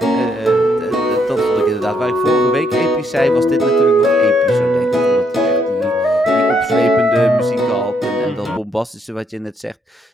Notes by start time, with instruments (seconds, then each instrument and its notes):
0.01 steel-string acoustic guitar A#3 C#4 F#4
0.45 steel-string acoustic guitar B2, clarinet A4
0.80 clarinet A4
0.90 steel-string acoustic guitar B3 D#4 F#4, clarinet F#4
1.15 clarinet B4
1.36 steel-string acoustic guitar B3 D#4 F#4, clarinet A4
1.59 clarinet G#4
1.80 steel-string acoustic guitar F#2, clarinet F#4
2.25 steel-string acoustic guitar B3 D#4 F#4
2.71 steel-string acoustic guitar B3 D#4 F#4
3.15 steel-string acoustic guitar E2, clarinet B4
3.49 clarinet B4
3.60 steel-string acoustic guitar B3 E4 G#4, clarinet G#4
4.03 steel-string acoustic guitar B3 E4 G#4, clarinet C#5
4.48 steel-string acoustic guitar B2, clarinet B4
4.93 steel-string acoustic guitar B3 E4 G#4
5.34 steel-string acoustic guitar B3 E4 G#4, clarinet C#5
5.61 clarinet B4
5.81 steel-string acoustic guitar F#2, clarinet C#5
6.05 clarinet D#5
6.24 steel-string acoustic guitar A3 C#4 F#4, clarinet E5
6.50 clarinet F#5
6.64 clarinet F#5
6.70 steel-string acoustic guitar A3 C#4 F#4, clarinet E5
7.15 steel-string acoustic guitar B2, clarinet D#5
7.40 clarinet B4
7.57 steel-string acoustic guitar B3 D#4 F#4, clarinet B4
8.02 steel-string acoustic guitar B3 D#4 F#4
8.45 steel-string acoustic guitar F#2